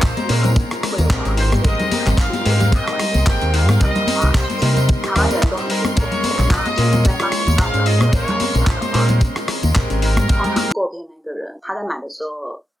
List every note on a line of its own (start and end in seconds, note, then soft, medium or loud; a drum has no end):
0.00 0.12 A#1 medium
0.00 0.26 G#3 loud
0.00 0.26 A#3 medium
0.00 0.26 C#4 loud
0.00 0.12 F4 medium
0.00 0.27 A#4 loud
0.00 9.98 A#4 medium
0.00 0.53 C5 medium
0.00 1.35 A#5 medium
0.00 kick loud
0.00 clap loud
0.00 closed hi-hat loud
0.00 tambourine medium
0.17 0.25 G#3 loud
0.17 closed hi-hat soft
0.17 tambourine soft
0.17 high conga medium
0.28 0.62 A#2 loud
0.28 1.07 G#3 medium
0.28 0.43 A#3 loud
0.28 1.07 C4 medium
0.28 1.08 C#4 medium
0.28 1.08 A#4 medium
0.28 open hi-hat loud
0.44 0.52 C4 loud
0.44 closed hi-hat soft
0.44 tambourine medium
0.44 muted conga medium
0.44 low conga medium
0.56 0.62 C#4 medium
0.56 kick loud
0.56 closed hi-hat loud
0.56 tambourine medium
0.56 high conga loud
0.71 0.83 F4 medium
0.71 cross-stick medium
0.71 closed hi-hat soft
0.71 tambourine soft
0.83 0.89 G#3 medium
0.83 cross-stick medium
0.83 open hi-hat loud
0.98 1.06 D#2 medium
0.98 1.10 A#3 medium
0.98 closed hi-hat soft
0.98 tambourine medium
0.98 high conga medium
1.10 1.19 A#1 loud
1.10 1.61 G#3 medium
1.10 1.20 C4 medium
1.10 1.61 C4 medium
1.10 1.62 G4 medium
1.10 1.62 A#4 loud
1.10 kick loud
1.10 clap loud
1.10 closed hi-hat loud
1.10 tambourine medium
1.25 1.54 G#1 medium
1.25 1.33 C#4 loud
1.25 closed hi-hat soft
1.25 tambourine soft
1.37 1.47 D#4 medium
1.37 1.50 C5 medium
1.37 5.93 G5 medium
1.37 10.72 C6 medium
1.37 open hi-hat medium
1.52 1.60 G#2 medium
1.52 1.60 G3 loud
1.52 cross-stick medium
1.52 closed hi-hat soft
1.52 tambourine medium
1.52 high conga medium
1.63 1.74 G#1 loud
1.63 1.70 G3 medium
1.63 2.42 G#3 loud
1.63 2.42 C4 loud
1.63 2.43 G4 medium
1.63 2.43 A#4 loud
1.63 2.15 D#5 loud
1.63 kick loud
1.63 closed hi-hat medium
1.63 tambourine medium
1.79 1.91 G#3 medium
1.79 closed hi-hat soft
1.79 tambourine soft
1.79 low conga medium
1.92 1.97 A#3 medium
1.92 open hi-hat loud
1.92 muted conga soft
1.92 high conga loud
2.06 2.14 G#1 loud
2.06 2.18 C4 medium
2.06 clap soft
2.06 closed hi-hat soft
2.06 tambourine medium
2.06 low conga medium
2.17 2.28 D#4 medium
2.17 2.73 F5 loud
2.17 kick loud
2.17 clap loud
2.17 closed hi-hat medium
2.17 tambourine medium
2.33 2.41 G3 loud
2.33 closed hi-hat soft
2.33 tambourine soft
2.33 high conga medium
2.45 2.78 G#2 loud
2.45 3.23 G#3 medium
2.45 2.60 G#3 loud
2.45 3.24 C4 medium
2.45 3.24 G4 medium
2.45 3.24 A#4 loud
2.45 open hi-hat loud
2.60 2.68 A#3 loud
2.60 closed hi-hat soft
2.60 tambourine medium
2.60 muted conga medium
2.60 low conga medium
2.72 2.78 C4 medium
2.72 3.27 D#5 loud
2.72 kick loud
2.72 closed hi-hat medium
2.72 tambourine medium
2.72 muted conga soft
2.72 high conga loud
2.88 2.99 D#4 medium
2.88 cross-stick medium
2.88 closed hi-hat soft
2.88 tambourine soft
2.99 3.05 G3 medium
2.99 cross-stick medium
2.99 open hi-hat loud
3.14 3.22 C2 medium
3.14 3.26 G#3 medium
3.14 closed hi-hat soft
3.14 tambourine medium
3.14 high conga medium
3.26 3.36 G#1 loud
3.26 3.77 G#3 medium
3.26 3.36 A#3 medium
3.26 3.78 C4 medium
3.26 3.78 G4 medium
3.26 3.78 A#4 loud
3.26 3.52 G5 loud
3.26 kick loud
3.26 clap loud
3.26 closed hi-hat medium
3.26 tambourine medium
3.41 3.69 D#2 medium
3.41 3.49 C4 loud
3.41 closed hi-hat soft
3.41 tambourine soft
3.54 3.63 D#4 medium
3.54 3.81 F5 loud
3.54 open hi-hat loud
3.68 3.76 G#2 medium
3.68 3.76 G3 loud
3.68 cross-stick medium
3.68 closed hi-hat soft
3.68 tambourine medium
3.68 high conga medium
3.80 3.90 C2 loud
3.80 4.58 G3 loud
3.80 3.86 G3 medium
3.80 4.59 C4 medium
3.80 4.59 D#4 medium
3.80 4.59 A#4 loud
3.80 5.95 D#5 medium
3.80 4.31 D#5 loud
3.80 kick loud
3.80 closed hi-hat medium
3.80 tambourine medium
3.95 4.07 A#3 medium
3.95 closed hi-hat soft
3.95 tambourine soft
3.95 low conga medium
4.07 4.13 C4 medium
4.07 open hi-hat loud
4.07 muted conga medium
4.07 high conga loud
4.21 4.30 C2 loud
4.21 4.34 D#4 medium
4.21 closed hi-hat soft
4.21 tambourine medium
4.34 4.44 C2 medium
4.34 4.44 G4 medium
4.34 4.89 C5 medium
4.34 kick loud
4.34 clap loud
4.34 closed hi-hat medium
4.34 tambourine medium
4.50 4.57 G3 loud
4.50 closed hi-hat soft
4.50 tambourine soft
4.50 high conga medium
4.61 4.95 C3 loud
4.61 5.13 G3 medium
4.61 4.76 A#3 loud
4.61 5.13 C4 medium
4.61 5.13 D#4 medium
4.61 5.14 A#4 medium
4.61 open hi-hat loud
4.76 4.84 C4 loud
4.76 closed hi-hat soft
4.76 tambourine medium
4.76 muted conga medium
4.76 low conga medium
4.89 4.95 D#4 medium
4.89 kick loud
4.89 closed hi-hat medium
4.89 tambourine medium
4.89 high conga medium
5.04 5.15 G4 medium
5.04 cross-stick medium
5.04 closed hi-hat soft
5.04 tambourine soft
5.15 5.25 D#2 medium
5.15 5.54 G3 loud
5.15 5.54 C4 medium
5.15 5.25 C4 loud
5.15 5.54 D#4 medium
5.15 5.54 A#4 loud
5.15 cross-stick medium
5.15 open hi-hat loud
5.31 5.38 G3 medium
5.31 closed hi-hat soft
5.31 tambourine medium
5.31 high conga medium
5.43 5.48 D#4 medium
5.43 kick loud
5.43 clap loud
5.43 closed hi-hat medium
5.43 tambourine medium
5.57 5.67 G3 medium
5.57 5.67 C4 medium
5.57 5.67 D#4 medium
5.57 5.65 G4 medium
5.57 5.67 C5 loud
5.57 closed hi-hat soft
5.57 tambourine soft
5.69 5.94 G3 medium
5.69 5.79 G3 medium
5.69 5.94 C4 medium
5.69 5.94 D#4 medium
5.69 5.82 A#4 medium
5.69 5.94 A#4 medium
5.69 open hi-hat loud
5.84 5.92 C4 medium
5.84 cross-stick medium
5.84 tambourine medium
5.84 high conga medium
5.96 6.06 A#1 loud
5.96 6.75 G#3 loud
5.96 6.02 G#3 medium
5.96 6.75 A#3 medium
5.96 6.75 C#4 medium
5.96 6.76 A#4 loud
5.96 6.47 C#5 loud
5.96 kick loud
5.96 closed hi-hat medium
5.96 tambourine medium
6.11 6.23 A#3 medium
6.11 closed hi-hat soft
6.11 tambourine soft
6.11 low conga medium
6.23 6.29 C4 medium
6.23 open hi-hat loud
6.23 muted conga soft
6.23 high conga loud
6.39 6.46 A#1 loud
6.39 6.50 C#4 medium
6.39 clap soft
6.39 tambourine medium
6.39 low conga medium
6.50 6.60 F4 medium
6.50 7.01 D#5 loud
6.50 kick loud
6.50 clap loud
6.50 closed hi-hat medium
6.50 tambourine medium
6.65 6.73 G#3 loud
6.65 closed hi-hat soft
6.65 tambourine soft
6.65 high conga medium
6.77 7.11 A#2 loud
6.77 7.56 G#3 medium
6.77 7.56 A#3 medium
6.77 6.92 A#3 loud
6.77 7.56 C#4 medium
6.77 7.57 A#4 medium
6.77 open hi-hat medium
6.93 7.00 C4 loud
6.93 closed hi-hat soft
6.93 tambourine medium
6.93 muted conga medium
6.93 low conga medium
7.05 7.10 C#4 medium
7.05 7.59 C#5 loud
7.05 kick loud
7.05 closed hi-hat medium
7.05 tambourine medium
7.05 muted conga soft
7.05 high conga medium
7.20 7.31 F4 medium
7.20 cross-stick medium
7.20 closed hi-hat soft
7.20 tambourine soft
7.32 7.38 G#3 medium
7.32 cross-stick medium
7.32 open hi-hat loud
7.47 7.54 D#2 medium
7.47 7.58 A#3 medium
7.47 closed hi-hat soft
7.47 tambourine medium
7.47 high conga medium
7.59 7.68 A#1 loud
7.59 8.10 G#3 loud
7.59 7.68 C4 medium
7.59 8.10 C4 medium
7.59 8.10 C#4 medium
7.59 8.10 G#4 loud
7.59 7.86 F5 loud
7.59 kick loud
7.59 clap loud
7.59 closed hi-hat medium
7.59 tambourine medium
7.74 8.01 G#2 loud
7.74 7.81 C#4 loud
7.74 closed hi-hat soft
7.74 tambourine soft
7.86 7.95 F4 medium
7.86 8.13 D#5 loud
7.86 open hi-hat medium
8.01 8.09 A#2 medium
8.01 8.09 G#3 loud
8.01 cross-stick medium
8.01 closed hi-hat soft
8.01 tambourine medium
8.01 high conga medium
8.12 8.22 A#1 loud
8.12 8.91 G#3 loud
8.12 8.91 A#3 medium
8.12 8.91 C#4 medium
8.12 8.92 A#4 loud
8.12 8.64 C#5 loud
8.12 kick loud
8.12 closed hi-hat medium
8.12 tambourine medium
8.28 8.39 A#3 medium
8.28 closed hi-hat soft
8.28 tambourine soft
8.28 low conga medium
8.40 8.46 C4 medium
8.40 open hi-hat loud
8.40 muted conga soft
8.40 high conga medium
8.55 8.63 A#1 loud
8.55 8.66 C#4 medium
8.55 closed hi-hat soft
8.55 tambourine medium
8.67 8.76 F4 medium
8.67 9.21 C5 medium
8.67 kick loud
8.67 clap loud
8.67 closed hi-hat loud
8.82 8.90 G#3 loud
8.82 closed hi-hat soft
8.82 tambourine soft
8.82 high conga medium
8.93 9.27 A#2 loud
8.93 9.72 G#3 medium
8.93 9.08 A#3 loud
8.93 9.72 C4 medium
8.93 9.73 C#4 medium
8.93 9.73 A#4 medium
8.93 open hi-hat loud
9.09 9.17 C4 loud
9.09 closed hi-hat soft
9.09 tambourine medium
9.09 muted conga medium
9.09 low conga medium
9.20 9.27 C#4 medium
9.20 kick loud
9.20 closed hi-hat loud
9.20 tambourine medium
9.20 high conga medium
9.36 9.48 F4 medium
9.36 cross-stick medium
9.36 closed hi-hat soft
9.36 tambourine soft
9.48 9.54 G#3 medium
9.48 cross-stick medium
9.48 open hi-hat loud
9.63 9.71 D#2 medium
9.63 9.75 A#3 medium
9.63 closed hi-hat soft
9.63 tambourine medium
9.63 high conga medium
9.75 9.85 A#1 loud
9.75 10.26 G#3 loud
9.75 10.26 C4 medium
9.75 9.85 C4 medium
9.75 10.27 G4 medium
9.75 10.27 A#4 loud
9.75 kick loud
9.75 clap loud
9.75 closed hi-hat medium
9.75 tambourine medium
9.90 10.19 G#1 medium
9.90 9.98 C#4 loud
9.90 closed hi-hat soft
9.90 tambourine soft
10.02 10.12 D#4 medium
10.02 10.72 A#4 medium
10.02 10.72 A#4 loud
10.02 10.72 G5 medium
10.02 open hi-hat medium
10.16 10.25 G#2 medium
10.16 10.25 G3 loud
10.16 cross-stick medium
10.16 closed hi-hat soft
10.16 tambourine medium
10.16 high conga medium
10.28 10.39 G#1 loud
10.28 10.35 G3 medium
10.28 10.72 G#3 loud
10.28 10.72 C4 medium
10.28 10.72 G4 loud
10.28 10.72 A#4 loud
10.28 kick loud
10.28 closed hi-hat loud
10.28 tambourine medium
10.44 10.56 G#3 medium
10.44 closed hi-hat soft
10.44 tambourine soft
10.44 low conga medium
10.56 10.62 A#3 medium
10.56 open hi-hat loud
10.56 muted conga soft
10.56 high conga medium